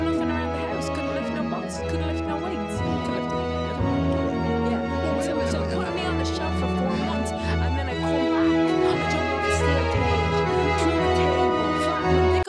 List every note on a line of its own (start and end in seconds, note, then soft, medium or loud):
0.00 0.13 E2 medium
0.00 0.41 E2 medium
0.00 0.69 E3 soft
0.00 0.73 B3 soft
0.00 0.18 E4 medium
0.00 0.57 G#4 soft
0.00 0.72 B4 soft
0.00 0.20 E5 medium
0.00 0.72 E5 soft
0.00 2.78 G#5 soft
0.05 0.19 G#4 soft
0.05 0.20 G#4 soft
0.05 0.44 B4 soft
0.05 0.18 E5 soft
0.17 0.65 E2 soft
0.17 0.70 B3 medium
0.17 0.31 E4 soft
0.17 0.30 B4 soft
0.17 0.70 B4 medium
0.17 0.30 G#5 soft
0.17 1.22 G#5 soft
0.30 2.79 E4 soft
0.30 0.44 G#4 soft
0.30 0.45 G#4 soft
0.30 0.44 E5 soft
0.44 0.58 E4 soft
0.44 0.57 B4 soft
0.44 0.73 B4 soft
0.44 0.57 G#5 soft
0.57 0.70 G#4 soft
0.57 0.71 G#4 soft
0.57 0.97 G#4 soft
0.57 0.68 E5 soft
0.69 1.16 E2 medium
0.69 1.72 E3 soft
0.69 1.22 C#4 medium
0.69 0.83 E4 soft
0.69 1.74 C#5 soft
0.69 0.83 C#5 soft
0.69 1.21 C#5 medium
0.69 1.73 D#5 soft
0.69 0.82 E5 soft
0.83 1.76 C#4 soft
0.83 0.97 G#4 soft
0.83 0.96 D#5 soft
0.83 0.97 E5 soft
0.95 1.10 E4 soft
0.95 1.61 G#4 soft
0.95 1.10 C#5 soft
0.95 1.09 E5 soft
1.08 1.23 G#4 soft
1.08 1.48 C#5 soft
1.08 1.22 D#5 soft
1.08 1.22 E5 soft
1.21 1.68 E2 medium
1.21 1.39 A#3 medium
1.21 1.30 A#3 medium
1.21 1.35 E4 soft
1.21 1.39 A#4 medium
1.21 1.34 C#5 soft
1.21 1.34 E5 soft
1.21 2.25 G#5 soft
1.35 1.54 G#3 soft
1.35 1.48 G#4 soft
1.35 1.48 D#5 soft
1.35 1.76 D#5 soft
1.35 1.49 E5 soft
1.39 1.57 G#3 medium
1.39 1.56 G#4 soft
1.47 1.62 E4 soft
1.47 1.76 C#5 soft
1.47 1.62 C#5 soft
1.47 1.60 E5 soft
1.56 1.73 F#3 medium
1.56 1.65 F#3 medium
1.56 1.64 F#4 soft
1.60 1.98 G#4 soft
1.60 1.75 G#4 soft
1.60 1.73 D#5 soft
1.60 1.74 E5 soft
1.73 2.19 E2 medium
1.73 2.25 E3 medium
1.73 2.76 E3 medium
1.73 2.25 E3 medium
1.73 2.24 E4 medium
1.73 1.86 E4 soft
1.73 3.81 B4 medium
1.73 1.86 B4 soft
1.73 2.78 E5 medium
1.73 1.86 G#5 soft
1.85 2.89 B3 soft
1.85 2.00 G#4 soft
1.85 2.01 G#4 soft
1.85 1.99 E5 soft
1.98 2.13 E4 soft
1.98 2.62 G#4 soft
1.98 2.13 B4 soft
1.98 2.12 G#5 soft
2.11 2.26 G#4 soft
2.11 2.50 B4 soft
2.11 2.25 E5 soft
2.23 2.71 E2 soft
2.23 2.77 G#3 medium
2.23 2.76 G#3 medium
2.23 2.38 E4 soft
2.23 2.76 G#4 medium
2.23 2.36 G#5 soft
2.23 2.79 G#5 soft
2.27 2.38 B4 soft
2.37 2.52 G#4 soft
2.37 2.51 E5 soft
2.51 2.65 E4 soft
2.51 3.14 B4 soft
2.51 2.65 B4 soft
2.51 2.64 G#5 soft
2.63 2.79 G#4 soft
2.63 2.77 G#4 soft
2.63 2.78 G#4 soft
2.63 2.77 E5 soft
2.76 3.49 E2 medium
2.76 3.22 E2 medium
2.76 3.78 E3 soft
2.76 3.27 B3 medium
2.76 2.89 F#4 soft
2.76 3.27 B4 medium
2.76 3.82 D#5 soft
2.76 2.89 D#5 soft
2.76 5.84 F#5 soft
2.76 2.88 B5 soft
2.88 3.03 B4 soft
2.88 3.02 F#5 soft
2.88 3.03 F#5 soft
3.01 3.66 F#4 soft
3.01 3.16 F#4 soft
3.01 3.16 D#5 soft
3.01 3.15 B5 soft
3.15 3.28 B4 soft
3.15 3.28 F#5 soft
3.15 3.29 F#5 soft
3.28 3.74 E2 medium
3.28 3.78 B3 medium
3.28 3.79 B3 medium
3.28 3.40 F#4 soft
3.28 3.81 B4 medium
3.28 3.41 D#5 soft
3.28 3.41 B5 soft
3.40 3.55 B4 soft
3.40 3.53 F#5 soft
3.40 3.54 F#5 soft
3.53 3.67 F#4 soft
3.53 3.67 D#5 soft
3.53 3.66 B5 soft
3.65 4.04 F#4 soft
3.65 3.79 B4 soft
3.65 3.79 F#5 soft
3.65 3.80 F#5 soft
3.79 4.52 E2 medium
3.79 4.25 E2 medium
3.79 4.81 E3 medium
3.79 4.30 C#4 medium
3.79 4.31 C#4 medium
3.79 3.91 F#4 soft
3.79 5.84 A#4 medium
3.79 4.31 C#5 medium
3.79 3.92 C#5 soft
3.79 5.85 C#5 medium
3.79 3.91 A#5 soft
3.92 4.94 A#3 soft
3.92 4.05 A#4 soft
3.92 4.06 A#4 soft
3.92 4.05 F#5 soft
4.05 4.68 F#4 soft
4.05 4.18 F#4 soft
4.05 4.19 C#5 soft
4.05 4.19 A#5 soft
4.18 4.55 A#4 soft
4.18 4.31 A#4 soft
4.18 4.31 F#5 soft
4.31 4.77 E2 soft
4.31 4.81 A#3 medium
4.31 4.43 F#4 soft
4.31 4.81 A#4 medium
4.31 4.44 C#5 soft
4.31 4.43 A#5 soft
4.44 4.57 A#4 soft
4.44 5.44 C#5 soft
4.44 4.57 F#5 soft
4.57 4.70 F#4 soft
4.57 4.70 C#5 soft
4.57 4.70 A#5 soft
4.69 5.06 F#4 soft
4.69 4.82 A#4 soft
4.69 4.83 F#5 soft
4.82 5.28 E2 medium
4.82 5.83 E3 soft
4.82 5.33 C#4 medium
4.82 4.94 F#4 soft
4.82 5.33 C#5 medium
4.82 4.95 C#5 medium
4.82 4.94 A#5 soft
4.94 5.87 A#3 soft
4.94 5.08 A#4 soft
4.94 5.08 F#5 soft
5.07 5.70 F#4 soft
5.07 5.21 F#4 soft
5.07 5.21 C#5 soft
5.07 5.21 A#5 soft
5.19 5.57 A#4 soft
5.19 5.33 A#4 soft
5.19 5.34 A#4 soft
5.19 5.34 F#5 soft
5.32 5.79 E2 medium
5.32 5.40 A#3 medium
5.32 5.50 A#3 medium
5.32 5.46 F#4 soft
5.32 5.41 A#4 medium
5.32 5.46 C#5 soft
5.32 5.46 A#5 soft
5.46 5.59 A#4 soft
5.46 5.60 A#4 soft
5.46 5.86 C#5 soft
5.46 5.60 F#5 soft
5.51 5.68 G#3 medium
5.51 5.69 G#4 medium
5.58 5.72 F#4 soft
5.58 5.86 A#4 soft
5.58 5.72 C#5 soft
5.58 5.73 A#5 soft
5.68 5.84 F#3 medium
5.68 5.85 F#3 medium
5.68 5.87 F#4 medium
5.68 6.09 F#4 soft
5.72 5.85 A#4 soft
5.72 5.85 F#5 soft
5.84 6.30 E2 medium
5.84 6.86 E3 medium
5.84 6.35 E3 medium
5.84 6.36 E3 medium
5.84 6.18 E4 medium
5.84 5.97 F#4 medium
5.84 7.59 A4 medium
5.84 5.97 D5 soft
5.84 7.59 D5 medium
5.84 7.59 F#5 medium
5.84 5.97 A5 soft
5.97 6.99 A3 soft
5.97 6.10 A4 soft
5.97 6.11 F#5 soft
6.10 6.23 F#4 soft
6.10 6.74 F#4 soft
6.10 6.23 D5 soft
6.10 6.23 A5 soft
6.23 6.59 A4 soft
6.23 6.36 A4 soft
6.23 6.36 F#5 soft
6.35 6.82 E2 medium
6.35 6.86 F#3 medium
6.35 6.87 F#3 medium
6.35 6.84 F#4 medium
6.35 6.48 F#4 soft
6.35 6.48 D5 soft
6.35 7.37 F#5 medium
6.35 6.48 A5 medium
6.48 6.62 A4 medium
6.48 7.50 D5 soft
6.48 6.62 F#5 soft
6.48 6.63 F#5 soft
6.62 6.75 F#4 soft
6.62 6.75 D5 soft
6.62 6.75 A5 soft
6.75 6.88 A4 soft
6.75 6.88 F#5 soft
6.87 7.33 E2 medium
6.87 7.89 E3 medium
6.87 7.39 A3 medium
6.87 7.38 A3 medium
6.87 7.00 F#4 medium
6.87 7.38 A4 medium
6.87 7.00 D5 medium
6.87 6.99 A5 medium
7.00 7.92 A3 soft
7.00 7.13 A4 soft
7.00 7.13 F#5 medium
7.00 7.14 F#5 soft
7.12 7.75 F#4 soft
7.12 7.26 F#4 soft
7.12 7.26 D5 soft
7.12 7.26 A5 soft
7.26 7.62 A4 medium
7.26 7.39 A4 soft
7.26 7.39 F#5 medium
7.26 7.39 F#5 soft
7.38 7.84 E2 medium
7.38 7.51 F#4 medium
7.38 7.51 D5 soft
7.38 7.92 F#5 medium
7.38 7.51 A5 medium
7.51 7.65 A4 soft
7.51 7.92 D5 soft
7.51 7.64 F#5 medium
7.64 7.78 F#4 soft
7.64 7.92 A4 soft
7.64 7.77 D5 soft
7.64 7.78 A5 soft
7.76 7.92 F#4 soft
7.76 7.90 A4 soft
7.76 7.90 F#5 soft
7.76 7.91 F#5 medium
7.89 8.35 E2 medium
7.89 8.91 E3 medium
7.89 8.63 E4 medium
7.89 8.64 E4 medium
7.89 8.02 G#4 medium
7.89 8.95 B4 medium
7.89 8.69 E5 medium
7.89 8.02 E5 soft
7.89 8.95 E5 medium
7.89 9.92 G#5 medium
7.89 8.03 B5 medium
8.02 8.95 B3 soft
8.02 8.16 B4 soft
8.02 8.16 G#5 medium
8.15 8.78 G#4 medium
8.15 8.29 G#4 medium
8.15 8.28 E5 medium
8.15 8.29 B5 medium
8.28 8.42 B4 soft
8.28 8.66 B4 medium
8.28 8.41 G#5 medium
8.28 8.42 G#5 medium
8.41 8.87 E2 medium
8.41 8.53 G#4 medium
8.41 8.54 E5 medium
8.41 9.42 G#5 medium
8.41 8.54 B5 medium
8.54 8.67 B4 medium
8.54 8.67 G#5 soft
8.54 8.68 G#5 soft
8.66 8.92 F#4 medium
8.66 8.93 F#4 medium
8.66 8.80 G#4 medium
8.66 8.95 B4 medium
8.66 8.80 E5 soft
8.66 8.92 F#5 medium
8.66 8.80 B5 soft
8.79 9.16 G#4 medium
8.79 8.93 B4 medium
8.79 8.93 G#5 medium
8.79 8.94 G#5 medium
8.92 9.38 E2 medium
8.92 9.93 E3 medium
8.92 9.42 G#4 medium
8.92 9.41 G#4 medium
8.92 9.96 C#5 medium
8.92 9.05 D#5 medium
8.92 9.96 D#5 medium
8.92 9.05 E5 medium
8.92 9.06 E5 medium
8.92 9.43 G#5 medium
9.05 9.97 C#4 medium
9.05 9.19 C#5 medium
9.05 9.19 E5 medium
9.05 9.19 G#5 medium
9.17 9.80 G#4 medium
9.17 9.31 D#5 soft
9.17 9.32 E5 medium
9.30 9.68 C#5 medium
9.30 9.45 C#5 medium
9.30 9.43 E5 medium
9.30 9.44 G#5 medium
9.42 9.90 E2 medium
9.42 9.60 G#4 loud
9.42 9.51 G#4 medium
9.42 9.55 D#5 medium
9.42 9.56 E5 medium
9.42 11.00 G#5 medium
9.42 9.63 G#5 medium
9.56 9.77 B4 medium
9.56 9.70 C#5 medium
9.56 9.70 E5 medium
9.56 9.70 G#5 medium
9.61 9.78 B4 medium
9.61 9.78 B5 medium
9.69 9.97 C#5 medium
9.69 9.83 D#5 medium
9.69 9.83 E5 medium
9.78 11.00 G#4 medium
9.78 9.96 A#4 medium
9.78 9.94 E5 medium
9.78 9.97 A#5 medium
9.83 9.96 C#5 medium
9.83 9.95 G#5 medium
9.94 10.68 E2 medium
9.94 10.41 E2 medium
9.94 10.97 E3 medium
9.94 10.47 G#4 loud
9.94 10.08 G#4 medium
9.94 10.46 G#4 medium
9.94 12.04 B4 medium
9.94 10.08 E5 medium
9.94 11.00 E5 medium
9.94 10.46 G#5 medium
9.94 10.08 G#5 medium
9.94 12.43 B5 medium
10.08 11.10 B3 medium
10.08 10.22 B4 medium
10.08 10.21 E5 medium
10.08 10.22 G#5 medium
10.21 10.34 G#4 medium
10.21 10.70 B4 medium
10.21 10.34 E5 medium
10.21 10.34 G#5 medium
10.33 10.84 E4 medium
10.33 10.47 B4 medium
10.33 10.46 E5 medium
10.33 10.47 G#5 medium
10.46 10.93 E2 medium
10.46 10.53 F#4 medium
10.46 10.63 F#4 medium
10.46 10.59 G#4 medium
10.46 10.60 E5 medium
10.46 10.64 F#5 medium
10.46 10.59 G#5 medium
10.46 11.48 B5 medium
10.59 10.80 G#4 medium
10.59 10.73 B4 medium
10.59 11.00 E5 medium
10.59 10.73 E5 medium
10.59 10.73 G#5 medium
10.64 10.81 G#4 medium
10.64 10.80 G#5 medium
10.73 10.86 G#4 medium
10.73 10.86 E5 medium
10.73 10.86 G#5 medium
10.81 10.99 E4 loud
10.81 10.99 E4 medium
10.81 10.98 E5 medium
10.85 11.00 E4 medium
10.85 10.99 B4 medium
10.85 10.99 E5 medium
10.85 10.99 G#5 medium
10.98 11.45 E2 medium
10.98 12.00 E3 medium
10.98 11.50 F#4 loud
10.98 11.11 F#4 medium
10.98 11.51 F#4 loud
10.98 11.10 D#5 medium
10.98 12.02 D#5 medium
10.98 11.49 F#5 medium
10.98 11.11 B5 medium
11.11 12.04 B3 medium
11.11 11.25 B4 medium
11.11 11.24 F#5 medium
11.24 11.37 F#4 medium
11.24 11.38 D#5 medium
11.24 11.37 B5 medium
11.37 11.88 D#4 medium
11.37 11.50 B4 medium
11.37 11.50 F#5 medium
11.37 11.51 F#5 medium
11.49 11.96 E2 medium
11.49 12.00 D#4 loud
11.49 12.00 D#4 medium
11.49 11.62 F#4 medium
11.49 12.01 D#5 medium
11.49 11.63 D#5 medium
11.49 12.04 B5 medium
11.49 11.62 B5 medium
11.62 11.76 B4 medium
11.62 11.76 F#5 medium
11.75 11.89 F#4 medium
11.75 12.04 B4 medium
11.75 11.90 D#5 medium
11.75 11.89 B5 medium
11.89 12.04 D#4 medium
11.89 12.02 B4 medium
11.89 12.02 F#5 medium
11.89 12.03 F#5 medium
12.01 12.43 E2 medium
12.01 12.43 E3 medium
12.01 12.14 F#4 medium
12.01 12.43 F#4 loud
12.01 12.43 C#5 medium
12.01 12.15 C#5 medium
12.01 12.43 F#5 medium
12.01 12.13 A#5 medium
12.14 12.27 A#4 medium
12.14 12.29 A#4 medium
12.14 12.27 F#5 medium
12.26 12.43 F#4 medium
12.26 12.41 F#4 medium
12.26 12.42 C#5 medium
12.26 12.40 A#5 medium
12.40 12.43 F#5 medium